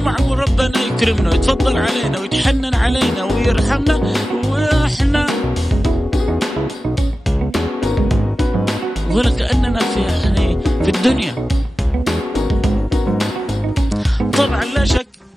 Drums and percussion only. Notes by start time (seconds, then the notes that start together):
0.18 kick, closed hi-hat, tambourine
0.46 kick, closed hi-hat, tambourine
0.75 snare, clap, closed hi-hat, tambourine
1.03 closed hi-hat, tambourine
1.18 kick
1.31 kick, closed hi-hat, tambourine
1.60 kick, closed hi-hat, tambourine
1.88 snare, clap, closed hi-hat, tambourine
2.17 closed hi-hat, tambourine
2.44 kick, closed hi-hat, tambourine
2.73 kick, closed hi-hat, tambourine
3.01 snare, clap, closed hi-hat, tambourine
3.30 closed hi-hat, tambourine
3.44 kick
3.58 kick, closed hi-hat
3.87 kick, closed hi-hat, tambourine
4.14 snare, clap, closed hi-hat, tambourine
4.43 closed hi-hat, tambourine
4.71 kick, closed hi-hat, tambourine
5.00 kick, closed hi-hat, tambourine
5.28 snare, clap, closed hi-hat, tambourine
5.56 open hi-hat, tambourine
5.71 kick
5.85 kick, closed hi-hat, tambourine
6.13 kick, closed hi-hat, tambourine
6.41 snare, clap, closed hi-hat, tambourine
6.70 closed hi-hat, tambourine
6.97 kick, closed hi-hat, tambourine
7.26 kick, closed hi-hat
7.54 snare, clap, closed hi-hat, tambourine
7.83 closed hi-hat, tambourine
7.97 kick
8.11 kick, closed hi-hat
8.39 kick, closed hi-hat, tambourine
8.67 snare, clap, closed hi-hat, tambourine
8.96 closed hi-hat, tambourine
9.23 kick, closed hi-hat, tambourine
9.52 kick, closed hi-hat, tambourine
9.80 snare, clap, closed hi-hat, tambourine
10.09 closed hi-hat, tambourine
10.24 kick
10.37 kick, closed hi-hat, tambourine
10.66 kick, closed hi-hat, tambourine
10.93 snare, clap, closed hi-hat, tambourine
11.22 closed hi-hat, tambourine
11.50 kick, closed hi-hat, tambourine
11.79 kick, closed hi-hat
12.06 snare, clap, closed hi-hat, tambourine
12.35 closed hi-hat, tambourine
12.50 kick
12.64 kick, closed hi-hat, tambourine
12.92 kick, closed hi-hat, tambourine
13.20 snare, clap, closed hi-hat, tambourine
13.49 closed hi-hat, tambourine
13.76 kick, closed hi-hat, tambourine
14.05 kick, closed hi-hat, tambourine
14.33 snare, clap, closed hi-hat, tambourine
14.62 open hi-hat, tambourine
14.76 kick
14.90 kick, closed hi-hat, crash, tambourine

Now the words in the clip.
معقول ربنا يكرمنا ويتفضل علينا ويتحنن علينا ويرحمنا وإحنا ولا كأننا في يعني في الدنيا. طبعا لا شك